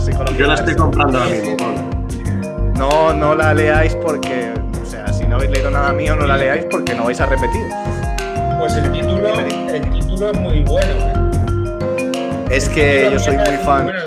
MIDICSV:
0, 0, Header, 1, 6, 480
1, 0, Start_track
1, 0, Tempo, 659341
1, 678, Time_signature, 4, 2, 24, 8
1, 10137, End_track
2, 0, Start_track
2, 0, Title_t, "Soft synth lead"
2, 0, Program_c, 0, 80
2, 5241, Note_on_c, 0, 82, 110
2, 5615, Note_on_c, 0, 80, 108
2, 5625, Note_off_c, 0, 82, 0
2, 5968, Note_on_c, 0, 77, 100
2, 5979, Note_off_c, 0, 80, 0
2, 6447, Note_on_c, 0, 75, 89
2, 6458, Note_off_c, 0, 77, 0
2, 7403, Note_off_c, 0, 75, 0
2, 8595, Note_on_c, 0, 72, 91
2, 8836, Note_on_c, 0, 73, 94
2, 8847, Note_off_c, 0, 72, 0
2, 9074, Note_on_c, 0, 75, 99
2, 9085, Note_off_c, 0, 73, 0
2, 9313, Note_on_c, 0, 77, 112
2, 9323, Note_off_c, 0, 75, 0
2, 10137, Note_off_c, 0, 77, 0
2, 10137, End_track
3, 0, Start_track
3, 0, Title_t, "Marimba"
3, 0, Program_c, 1, 12
3, 84, Note_on_c, 1, 77, 71
3, 186, Note_off_c, 1, 77, 0
3, 196, Note_on_c, 1, 67, 100
3, 313, Note_off_c, 1, 67, 0
3, 324, Note_on_c, 1, 77, 96
3, 426, Note_off_c, 1, 77, 0
3, 436, Note_on_c, 1, 65, 77
3, 666, Note_off_c, 1, 65, 0
3, 676, Note_on_c, 1, 65, 94
3, 799, Note_off_c, 1, 65, 0
3, 805, Note_on_c, 1, 75, 71
3, 869, Note_off_c, 1, 75, 0
3, 916, Note_on_c, 1, 72, 72
3, 1033, Note_off_c, 1, 72, 0
3, 1045, Note_on_c, 1, 60, 88
3, 1109, Note_off_c, 1, 60, 0
3, 1157, Note_on_c, 1, 77, 79
3, 1231, Note_off_c, 1, 77, 0
3, 1766, Note_on_c, 1, 75, 65
3, 1830, Note_off_c, 1, 75, 0
3, 2007, Note_on_c, 1, 77, 68
3, 2107, Note_off_c, 1, 77, 0
3, 2117, Note_on_c, 1, 67, 97
3, 2233, Note_off_c, 1, 67, 0
3, 2246, Note_on_c, 1, 77, 88
3, 2346, Note_off_c, 1, 77, 0
3, 2354, Note_on_c, 1, 65, 79
3, 2585, Note_off_c, 1, 65, 0
3, 2596, Note_on_c, 1, 65, 91
3, 2719, Note_off_c, 1, 65, 0
3, 2723, Note_on_c, 1, 75, 69
3, 2789, Note_off_c, 1, 75, 0
3, 2835, Note_on_c, 1, 72, 69
3, 2952, Note_off_c, 1, 72, 0
3, 2960, Note_on_c, 1, 60, 89
3, 3027, Note_off_c, 1, 60, 0
3, 3077, Note_on_c, 1, 77, 75
3, 3151, Note_off_c, 1, 77, 0
3, 3688, Note_on_c, 1, 75, 67
3, 3751, Note_off_c, 1, 75, 0
3, 3927, Note_on_c, 1, 72, 72
3, 4027, Note_off_c, 1, 72, 0
3, 4039, Note_on_c, 1, 72, 74
3, 4154, Note_off_c, 1, 72, 0
3, 4167, Note_on_c, 1, 65, 68
3, 4267, Note_off_c, 1, 65, 0
3, 4278, Note_on_c, 1, 72, 94
3, 4400, Note_off_c, 1, 72, 0
3, 4518, Note_on_c, 1, 65, 94
3, 4640, Note_off_c, 1, 65, 0
3, 4645, Note_on_c, 1, 75, 69
3, 4709, Note_off_c, 1, 75, 0
3, 4756, Note_on_c, 1, 72, 69
3, 4873, Note_off_c, 1, 72, 0
3, 4885, Note_on_c, 1, 60, 93
3, 4950, Note_off_c, 1, 60, 0
3, 4997, Note_on_c, 1, 77, 76
3, 5071, Note_off_c, 1, 77, 0
3, 5603, Note_on_c, 1, 75, 67
3, 5669, Note_off_c, 1, 75, 0
3, 5845, Note_on_c, 1, 77, 73
3, 5946, Note_off_c, 1, 77, 0
3, 5955, Note_on_c, 1, 67, 95
3, 6072, Note_off_c, 1, 67, 0
3, 6084, Note_on_c, 1, 77, 96
3, 6186, Note_off_c, 1, 77, 0
3, 6196, Note_on_c, 1, 65, 75
3, 6426, Note_off_c, 1, 65, 0
3, 6438, Note_on_c, 1, 65, 92
3, 6560, Note_off_c, 1, 65, 0
3, 6564, Note_on_c, 1, 75, 71
3, 6629, Note_off_c, 1, 75, 0
3, 6675, Note_on_c, 1, 72, 74
3, 6792, Note_off_c, 1, 72, 0
3, 6802, Note_on_c, 1, 60, 89
3, 6868, Note_off_c, 1, 60, 0
3, 6915, Note_on_c, 1, 77, 82
3, 6990, Note_off_c, 1, 77, 0
3, 7525, Note_on_c, 1, 75, 72
3, 7590, Note_off_c, 1, 75, 0
3, 7763, Note_on_c, 1, 77, 75
3, 7865, Note_off_c, 1, 77, 0
3, 7874, Note_on_c, 1, 67, 94
3, 7992, Note_off_c, 1, 67, 0
3, 8004, Note_on_c, 1, 77, 95
3, 8106, Note_off_c, 1, 77, 0
3, 8115, Note_on_c, 1, 65, 80
3, 8345, Note_off_c, 1, 65, 0
3, 8355, Note_on_c, 1, 65, 100
3, 8478, Note_off_c, 1, 65, 0
3, 8483, Note_on_c, 1, 75, 69
3, 8548, Note_off_c, 1, 75, 0
3, 8597, Note_on_c, 1, 72, 75
3, 8713, Note_off_c, 1, 72, 0
3, 8722, Note_on_c, 1, 60, 97
3, 8788, Note_off_c, 1, 60, 0
3, 8838, Note_on_c, 1, 77, 76
3, 8911, Note_off_c, 1, 77, 0
3, 9443, Note_on_c, 1, 75, 72
3, 9509, Note_off_c, 1, 75, 0
3, 9682, Note_on_c, 1, 77, 79
3, 9785, Note_off_c, 1, 77, 0
3, 9794, Note_on_c, 1, 67, 96
3, 9911, Note_off_c, 1, 67, 0
3, 9920, Note_on_c, 1, 77, 93
3, 10024, Note_off_c, 1, 77, 0
3, 10033, Note_on_c, 1, 65, 79
3, 10137, Note_off_c, 1, 65, 0
3, 10137, End_track
4, 0, Start_track
4, 0, Title_t, "Analog synth pad"
4, 0, Program_c, 2, 89
4, 0, Note_on_c, 2, 53, 73
4, 0, Note_on_c, 2, 56, 78
4, 0, Note_on_c, 2, 60, 69
4, 0, Note_on_c, 2, 65, 66
4, 647, Note_off_c, 2, 60, 0
4, 648, Note_off_c, 2, 53, 0
4, 649, Note_off_c, 2, 56, 0
4, 658, Note_off_c, 2, 65, 0
4, 677, Note_on_c, 2, 65, 62
4, 678, Note_on_c, 2, 50, 66
4, 678, Note_on_c, 2, 55, 75
4, 680, Note_on_c, 2, 70, 79
4, 4489, Note_off_c, 2, 50, 0
4, 4489, Note_off_c, 2, 55, 0
4, 4490, Note_off_c, 2, 70, 0
4, 4517, Note_on_c, 2, 56, 76
4, 4518, Note_on_c, 2, 53, 71
4, 4518, Note_on_c, 2, 60, 62
4, 8329, Note_off_c, 2, 53, 0
4, 8329, Note_off_c, 2, 56, 0
4, 8329, Note_off_c, 2, 60, 0
4, 8353, Note_on_c, 2, 50, 63
4, 8354, Note_on_c, 2, 70, 80
4, 8356, Note_on_c, 2, 55, 76
4, 10137, Note_off_c, 2, 50, 0
4, 10137, Note_off_c, 2, 55, 0
4, 10137, Note_off_c, 2, 65, 0
4, 10137, Note_off_c, 2, 70, 0
4, 10137, End_track
5, 0, Start_track
5, 0, Title_t, "Upright bass"
5, 0, Program_c, 3, 32
5, 0, Note_on_c, 3, 29, 80
5, 389, Note_off_c, 3, 29, 0
5, 436, Note_on_c, 3, 29, 88
5, 530, Note_off_c, 3, 29, 0
5, 564, Note_on_c, 3, 29, 95
5, 646, Note_off_c, 3, 29, 0
5, 678, Note_on_c, 3, 31, 93
5, 771, Note_off_c, 3, 31, 0
5, 1398, Note_on_c, 3, 31, 78
5, 1576, Note_off_c, 3, 31, 0
5, 1636, Note_on_c, 3, 43, 83
5, 1730, Note_off_c, 3, 43, 0
5, 1877, Note_on_c, 3, 31, 74
5, 1970, Note_off_c, 3, 31, 0
5, 2247, Note_on_c, 3, 37, 77
5, 2327, Note_off_c, 3, 37, 0
5, 2490, Note_on_c, 3, 31, 98
5, 2657, Note_off_c, 3, 31, 0
5, 2728, Note_on_c, 3, 31, 90
5, 2808, Note_off_c, 3, 31, 0
5, 3319, Note_on_c, 3, 31, 75
5, 3497, Note_off_c, 3, 31, 0
5, 3692, Note_on_c, 3, 31, 85
5, 3770, Note_off_c, 3, 31, 0
5, 3804, Note_on_c, 3, 31, 84
5, 4231, Note_off_c, 3, 31, 0
5, 4281, Note_on_c, 3, 31, 89
5, 4372, Note_off_c, 3, 31, 0
5, 4410, Note_on_c, 3, 31, 89
5, 4489, Note_off_c, 3, 31, 0
5, 4519, Note_on_c, 3, 29, 89
5, 4611, Note_off_c, 3, 29, 0
5, 5239, Note_on_c, 3, 29, 80
5, 5417, Note_off_c, 3, 29, 0
5, 5480, Note_on_c, 3, 41, 82
5, 5572, Note_off_c, 3, 41, 0
5, 5720, Note_on_c, 3, 29, 73
5, 5812, Note_off_c, 3, 29, 0
5, 6087, Note_on_c, 3, 36, 71
5, 6168, Note_off_c, 3, 36, 0
5, 6328, Note_on_c, 3, 29, 95
5, 6496, Note_off_c, 3, 29, 0
5, 6569, Note_on_c, 3, 29, 96
5, 6648, Note_off_c, 3, 29, 0
5, 7157, Note_on_c, 3, 29, 79
5, 7335, Note_off_c, 3, 29, 0
5, 7528, Note_on_c, 3, 29, 86
5, 7608, Note_off_c, 3, 29, 0
5, 7639, Note_on_c, 3, 29, 89
5, 8069, Note_off_c, 3, 29, 0
5, 8119, Note_on_c, 3, 29, 95
5, 8211, Note_off_c, 3, 29, 0
5, 8247, Note_on_c, 3, 29, 91
5, 8328, Note_off_c, 3, 29, 0
5, 8357, Note_on_c, 3, 31, 93
5, 8450, Note_off_c, 3, 31, 0
5, 9076, Note_on_c, 3, 31, 80
5, 9255, Note_off_c, 3, 31, 0
5, 9321, Note_on_c, 3, 43, 85
5, 9412, Note_off_c, 3, 43, 0
5, 9558, Note_on_c, 3, 31, 78
5, 9651, Note_off_c, 3, 31, 0
5, 9926, Note_on_c, 3, 37, 76
5, 10007, Note_off_c, 3, 37, 0
5, 10137, End_track
6, 0, Start_track
6, 0, Title_t, "Drums"
6, 85, Note_on_c, 9, 36, 105
6, 91, Note_on_c, 9, 82, 63
6, 158, Note_off_c, 9, 36, 0
6, 164, Note_off_c, 9, 82, 0
6, 197, Note_on_c, 9, 26, 101
6, 197, Note_on_c, 9, 64, 74
6, 202, Note_on_c, 9, 82, 54
6, 270, Note_off_c, 9, 26, 0
6, 270, Note_off_c, 9, 64, 0
6, 274, Note_off_c, 9, 82, 0
6, 329, Note_on_c, 9, 82, 33
6, 402, Note_off_c, 9, 82, 0
6, 566, Note_on_c, 9, 64, 76
6, 570, Note_on_c, 9, 82, 72
6, 639, Note_off_c, 9, 64, 0
6, 643, Note_off_c, 9, 82, 0
6, 677, Note_on_c, 9, 36, 109
6, 681, Note_on_c, 9, 82, 55
6, 750, Note_off_c, 9, 36, 0
6, 754, Note_off_c, 9, 82, 0
6, 811, Note_on_c, 9, 82, 33
6, 883, Note_off_c, 9, 82, 0
6, 918, Note_on_c, 9, 64, 74
6, 991, Note_off_c, 9, 64, 0
6, 1050, Note_on_c, 9, 82, 61
6, 1123, Note_off_c, 9, 82, 0
6, 1156, Note_on_c, 9, 26, 90
6, 1160, Note_on_c, 9, 82, 53
6, 1229, Note_off_c, 9, 26, 0
6, 1233, Note_off_c, 9, 82, 0
6, 1285, Note_on_c, 9, 64, 70
6, 1289, Note_on_c, 9, 82, 31
6, 1358, Note_off_c, 9, 64, 0
6, 1362, Note_off_c, 9, 82, 0
6, 1397, Note_on_c, 9, 36, 106
6, 1470, Note_off_c, 9, 36, 0
6, 1525, Note_on_c, 9, 36, 60
6, 1531, Note_on_c, 9, 82, 67
6, 1598, Note_off_c, 9, 36, 0
6, 1604, Note_off_c, 9, 82, 0
6, 1639, Note_on_c, 9, 64, 67
6, 1643, Note_on_c, 9, 82, 54
6, 1712, Note_off_c, 9, 64, 0
6, 1716, Note_off_c, 9, 82, 0
6, 1772, Note_on_c, 9, 82, 34
6, 1845, Note_off_c, 9, 82, 0
6, 2005, Note_on_c, 9, 36, 107
6, 2008, Note_on_c, 9, 64, 66
6, 2012, Note_on_c, 9, 82, 61
6, 2078, Note_off_c, 9, 36, 0
6, 2081, Note_off_c, 9, 64, 0
6, 2085, Note_off_c, 9, 82, 0
6, 2119, Note_on_c, 9, 26, 100
6, 2123, Note_on_c, 9, 82, 53
6, 2192, Note_off_c, 9, 26, 0
6, 2196, Note_off_c, 9, 82, 0
6, 2251, Note_on_c, 9, 82, 33
6, 2324, Note_off_c, 9, 82, 0
6, 2359, Note_on_c, 9, 64, 71
6, 2431, Note_off_c, 9, 64, 0
6, 2492, Note_on_c, 9, 82, 68
6, 2565, Note_off_c, 9, 82, 0
6, 2605, Note_on_c, 9, 82, 53
6, 2678, Note_off_c, 9, 82, 0
6, 2730, Note_on_c, 9, 64, 70
6, 2734, Note_on_c, 9, 82, 35
6, 2802, Note_off_c, 9, 64, 0
6, 2806, Note_off_c, 9, 82, 0
6, 2973, Note_on_c, 9, 82, 65
6, 3046, Note_off_c, 9, 82, 0
6, 3081, Note_on_c, 9, 26, 93
6, 3081, Note_on_c, 9, 64, 65
6, 3085, Note_on_c, 9, 82, 56
6, 3154, Note_off_c, 9, 26, 0
6, 3154, Note_off_c, 9, 64, 0
6, 3158, Note_off_c, 9, 82, 0
6, 3214, Note_on_c, 9, 82, 32
6, 3287, Note_off_c, 9, 82, 0
6, 3318, Note_on_c, 9, 36, 106
6, 3391, Note_off_c, 9, 36, 0
6, 3446, Note_on_c, 9, 36, 61
6, 3448, Note_on_c, 9, 64, 77
6, 3453, Note_on_c, 9, 82, 68
6, 3519, Note_off_c, 9, 36, 0
6, 3521, Note_off_c, 9, 64, 0
6, 3525, Note_off_c, 9, 82, 0
6, 3567, Note_on_c, 9, 82, 54
6, 3639, Note_off_c, 9, 82, 0
6, 3694, Note_on_c, 9, 82, 31
6, 3767, Note_off_c, 9, 82, 0
6, 3803, Note_on_c, 9, 64, 71
6, 3875, Note_off_c, 9, 64, 0
6, 3927, Note_on_c, 9, 36, 104
6, 3934, Note_on_c, 9, 82, 64
6, 4000, Note_off_c, 9, 36, 0
6, 4006, Note_off_c, 9, 82, 0
6, 4042, Note_on_c, 9, 26, 93
6, 4046, Note_on_c, 9, 82, 57
6, 4115, Note_off_c, 9, 26, 0
6, 4119, Note_off_c, 9, 82, 0
6, 4170, Note_on_c, 9, 64, 68
6, 4174, Note_on_c, 9, 82, 32
6, 4243, Note_off_c, 9, 64, 0
6, 4247, Note_off_c, 9, 82, 0
6, 4413, Note_on_c, 9, 82, 70
6, 4486, Note_off_c, 9, 82, 0
6, 4519, Note_on_c, 9, 36, 107
6, 4525, Note_on_c, 9, 82, 54
6, 4591, Note_off_c, 9, 36, 0
6, 4598, Note_off_c, 9, 82, 0
6, 4650, Note_on_c, 9, 64, 78
6, 4654, Note_on_c, 9, 82, 32
6, 4722, Note_off_c, 9, 64, 0
6, 4726, Note_off_c, 9, 82, 0
6, 4759, Note_on_c, 9, 63, 78
6, 4768, Note_on_c, 9, 62, 29
6, 4832, Note_off_c, 9, 63, 0
6, 4840, Note_off_c, 9, 62, 0
6, 4893, Note_on_c, 9, 82, 62
6, 4966, Note_off_c, 9, 82, 0
6, 5001, Note_on_c, 9, 26, 85
6, 5001, Note_on_c, 9, 64, 74
6, 5005, Note_on_c, 9, 82, 52
6, 5074, Note_off_c, 9, 26, 0
6, 5074, Note_off_c, 9, 64, 0
6, 5078, Note_off_c, 9, 82, 0
6, 5127, Note_on_c, 9, 63, 62
6, 5133, Note_on_c, 9, 82, 30
6, 5200, Note_off_c, 9, 63, 0
6, 5206, Note_off_c, 9, 82, 0
6, 5238, Note_on_c, 9, 36, 105
6, 5311, Note_off_c, 9, 36, 0
6, 5366, Note_on_c, 9, 36, 58
6, 5368, Note_on_c, 9, 63, 31
6, 5368, Note_on_c, 9, 64, 77
6, 5372, Note_on_c, 9, 82, 67
6, 5439, Note_off_c, 9, 36, 0
6, 5440, Note_off_c, 9, 64, 0
6, 5441, Note_off_c, 9, 63, 0
6, 5444, Note_off_c, 9, 82, 0
6, 5484, Note_on_c, 9, 82, 51
6, 5556, Note_off_c, 9, 82, 0
6, 5611, Note_on_c, 9, 82, 31
6, 5683, Note_off_c, 9, 82, 0
6, 5717, Note_on_c, 9, 64, 75
6, 5790, Note_off_c, 9, 64, 0
6, 5846, Note_on_c, 9, 36, 107
6, 5849, Note_on_c, 9, 82, 58
6, 5918, Note_off_c, 9, 36, 0
6, 5922, Note_off_c, 9, 82, 0
6, 5958, Note_on_c, 9, 26, 89
6, 5963, Note_on_c, 9, 82, 52
6, 6031, Note_off_c, 9, 26, 0
6, 6035, Note_off_c, 9, 82, 0
6, 6085, Note_on_c, 9, 64, 77
6, 6086, Note_on_c, 9, 62, 28
6, 6089, Note_on_c, 9, 82, 31
6, 6158, Note_off_c, 9, 64, 0
6, 6159, Note_off_c, 9, 62, 0
6, 6162, Note_off_c, 9, 82, 0
6, 6195, Note_on_c, 9, 64, 77
6, 6268, Note_off_c, 9, 64, 0
6, 6329, Note_on_c, 9, 82, 68
6, 6402, Note_off_c, 9, 82, 0
6, 6436, Note_on_c, 9, 64, 78
6, 6440, Note_on_c, 9, 82, 47
6, 6509, Note_off_c, 9, 64, 0
6, 6513, Note_off_c, 9, 82, 0
6, 6569, Note_on_c, 9, 82, 33
6, 6642, Note_off_c, 9, 82, 0
6, 6677, Note_on_c, 9, 63, 68
6, 6750, Note_off_c, 9, 63, 0
6, 6805, Note_on_c, 9, 64, 82
6, 6809, Note_on_c, 9, 82, 61
6, 6878, Note_off_c, 9, 64, 0
6, 6882, Note_off_c, 9, 82, 0
6, 6918, Note_on_c, 9, 26, 88
6, 6922, Note_on_c, 9, 82, 49
6, 6991, Note_off_c, 9, 26, 0
6, 6995, Note_off_c, 9, 82, 0
6, 7047, Note_on_c, 9, 63, 58
6, 7050, Note_on_c, 9, 82, 31
6, 7120, Note_off_c, 9, 63, 0
6, 7123, Note_off_c, 9, 82, 0
6, 7157, Note_on_c, 9, 36, 107
6, 7157, Note_on_c, 9, 64, 76
6, 7230, Note_off_c, 9, 36, 0
6, 7230, Note_off_c, 9, 64, 0
6, 7283, Note_on_c, 9, 64, 83
6, 7285, Note_on_c, 9, 36, 57
6, 7290, Note_on_c, 9, 82, 67
6, 7356, Note_off_c, 9, 64, 0
6, 7358, Note_off_c, 9, 36, 0
6, 7363, Note_off_c, 9, 82, 0
6, 7401, Note_on_c, 9, 82, 48
6, 7474, Note_off_c, 9, 82, 0
6, 7526, Note_on_c, 9, 64, 81
6, 7531, Note_on_c, 9, 62, 55
6, 7531, Note_on_c, 9, 82, 32
6, 7599, Note_off_c, 9, 64, 0
6, 7603, Note_off_c, 9, 82, 0
6, 7604, Note_off_c, 9, 62, 0
6, 7640, Note_on_c, 9, 64, 75
6, 7712, Note_off_c, 9, 64, 0
6, 7764, Note_on_c, 9, 36, 96
6, 7771, Note_on_c, 9, 62, 48
6, 7771, Note_on_c, 9, 82, 61
6, 7772, Note_on_c, 9, 63, 59
6, 7837, Note_off_c, 9, 36, 0
6, 7844, Note_off_c, 9, 62, 0
6, 7844, Note_off_c, 9, 82, 0
6, 7845, Note_off_c, 9, 63, 0
6, 7877, Note_on_c, 9, 26, 94
6, 7877, Note_on_c, 9, 64, 78
6, 7881, Note_on_c, 9, 82, 52
6, 7950, Note_off_c, 9, 26, 0
6, 7950, Note_off_c, 9, 64, 0
6, 7954, Note_off_c, 9, 82, 0
6, 8009, Note_on_c, 9, 82, 31
6, 8082, Note_off_c, 9, 82, 0
6, 8117, Note_on_c, 9, 62, 51
6, 8118, Note_on_c, 9, 64, 72
6, 8190, Note_off_c, 9, 62, 0
6, 8191, Note_off_c, 9, 64, 0
6, 8245, Note_on_c, 9, 64, 81
6, 8246, Note_on_c, 9, 62, 48
6, 8249, Note_on_c, 9, 82, 65
6, 8318, Note_off_c, 9, 64, 0
6, 8319, Note_off_c, 9, 62, 0
6, 8322, Note_off_c, 9, 82, 0
6, 8355, Note_on_c, 9, 36, 113
6, 8360, Note_on_c, 9, 82, 48
6, 8428, Note_off_c, 9, 36, 0
6, 8433, Note_off_c, 9, 82, 0
6, 8489, Note_on_c, 9, 82, 29
6, 8562, Note_off_c, 9, 82, 0
6, 8595, Note_on_c, 9, 64, 81
6, 8597, Note_on_c, 9, 62, 34
6, 8604, Note_on_c, 9, 63, 66
6, 8667, Note_off_c, 9, 64, 0
6, 8670, Note_off_c, 9, 62, 0
6, 8677, Note_off_c, 9, 63, 0
6, 8728, Note_on_c, 9, 82, 58
6, 8801, Note_off_c, 9, 82, 0
6, 8836, Note_on_c, 9, 26, 92
6, 8840, Note_on_c, 9, 82, 46
6, 8909, Note_off_c, 9, 26, 0
6, 8913, Note_off_c, 9, 82, 0
6, 8961, Note_on_c, 9, 63, 57
6, 8965, Note_on_c, 9, 64, 80
6, 8969, Note_on_c, 9, 82, 30
6, 9033, Note_off_c, 9, 63, 0
6, 9038, Note_off_c, 9, 64, 0
6, 9042, Note_off_c, 9, 82, 0
6, 9075, Note_on_c, 9, 36, 101
6, 9148, Note_off_c, 9, 36, 0
6, 9203, Note_on_c, 9, 36, 58
6, 9204, Note_on_c, 9, 63, 37
6, 9210, Note_on_c, 9, 82, 66
6, 9276, Note_off_c, 9, 36, 0
6, 9277, Note_off_c, 9, 63, 0
6, 9283, Note_off_c, 9, 82, 0
6, 9317, Note_on_c, 9, 64, 77
6, 9321, Note_on_c, 9, 82, 49
6, 9389, Note_off_c, 9, 64, 0
6, 9393, Note_off_c, 9, 82, 0
6, 9451, Note_on_c, 9, 82, 30
6, 9523, Note_off_c, 9, 82, 0
6, 9683, Note_on_c, 9, 36, 101
6, 9684, Note_on_c, 9, 64, 73
6, 9688, Note_on_c, 9, 82, 55
6, 9756, Note_off_c, 9, 36, 0
6, 9757, Note_off_c, 9, 64, 0
6, 9761, Note_off_c, 9, 82, 0
6, 9796, Note_on_c, 9, 26, 95
6, 9800, Note_on_c, 9, 82, 52
6, 9869, Note_off_c, 9, 26, 0
6, 9873, Note_off_c, 9, 82, 0
6, 9924, Note_on_c, 9, 62, 35
6, 9929, Note_on_c, 9, 82, 31
6, 9996, Note_off_c, 9, 62, 0
6, 10002, Note_off_c, 9, 82, 0
6, 10035, Note_on_c, 9, 64, 76
6, 10037, Note_off_c, 9, 64, 0
6, 10037, Note_on_c, 9, 64, 76
6, 10110, Note_off_c, 9, 64, 0
6, 10137, End_track
0, 0, End_of_file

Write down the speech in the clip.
Psicología Yo la estoy comprando ahora mismo. No, no la leáis porque, o sea, si no habéis leído nada mío, no la leáis porque no vais a repetir. Pues el título, Dime, dime. el título es muy bueno, ¿eh? Es El que yo soy muy fan. bueno,